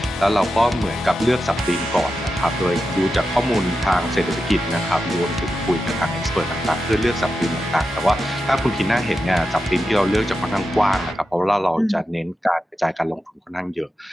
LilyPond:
<<
  \new Staff \with { instrumentName = "Distorted electric guitar" } { \time 4/4 \key e \major \tempo 4 = 154 <e gis b e'>1 | <cis gis cis' e'>1 | <b, e b e' gis'>2.~ <b, e b e' gis'>8 <a, e a cis' e'>8~ | <a, e a cis' e'>2.~ <a, e a cis' e'>8 r8 |
<e gis b e'>1 | <cis e gis cis' gis'>1 | <b, e b e' gis'>1 | <e gis b e'>8 r2. r8 | }
  \new Staff \with { instrumentName = "Distorted electric guitar" } { \time 4/4 \key e \major r1 | <cis e gis cis' gis'>2.~ <cis e gis cis' gis'>8 <cis e gis cis' gis'>8 | <b, e b e' gis'>2.~ <b, e b e' gis'>8 <a, e a cis' e'>8~ | <a, e a cis' e'>2. <a, e a cis' e'>8 r8 |
<e gis b e'>2.~ <e gis b e'>8 <e gis b e'>8 | <cis gis cis' e' gis'>1 | <b, e b e' gis'>1 | <e gis b e' gis'>8 r2. r8 | }
  \new Staff \with { instrumentName = "Picked electric bass" } { \clef bass \time 4/4 \key e \major e,,8 e,,8 e,,4 e,,4 e,,4 | cis,8 cis,8 cis,8 cis,8 b,,4 b,,8 a,,8 | b,,8 b,,8 b,,4 b,,4 b,,8 a,,8 | a,,8 a,,8 a,,8 a,,8 fis,,4 fis,,8 fis,,8 |
e,,8 e,,8 e,,4 e,,4 b,,4 | cis,8 cis,8 cis,4 cis,8 cis,8 cis,8 a,,8 | b,,8 b,,8 b,,4 b,,8 b,,8 b,,8 b,8 | e,,8 r2. r8 | }
  \new DrumStaff \with { instrumentName = "Drums" } \drummode { \time 4/4 <hho bd>4 <hho sn>8. bd16 <hho bd>4 <hho sn>4 | <cymc bd>4 <hho sn>8. bd16 <hho bd>4 <hho sn>4 | <hho bd>4 <hho sn>8. bd16 <hho bd>4 <hho sn>8 bd8 | cymc4 <hho sn>8. bd16 <hho bd>4 <hho sn>4 |
<hho bd>4 <hho sn>8. bd16 <hho bd>4 <hho sn>4 | <hho bd>8 hho16 bd16 <hho sn>8 hho8 <hho bd>8 hho8 <hho sn>8 <hho bd>8 | <hho bd>8 hho16 bd16 <hho sn>8 hho8 <hho bd>8 hho8 sn8 tomfh8 | <bd sn>4 r4 r4 r4 | }
>>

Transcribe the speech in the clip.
แล้วเราก็เหมือนกับเลือกสับดีมก่อนนะครับ โดยดูจากข้อมูลทางเศรษฐกิจนะครับรวมถึงคุยกับทางเอ็กซ์เพรสต่างๆ เพื่อเลือกสับดีมต่างๆ แต่ว่าถ้าคุณทีน่าเห็นเนี่ยสับดีมที่เราเลือกจะค่อนข้างกว้างนะครับ เพราะว่าเราจะเน้นการกระจายการลงทุนค่อนข้างเยอะ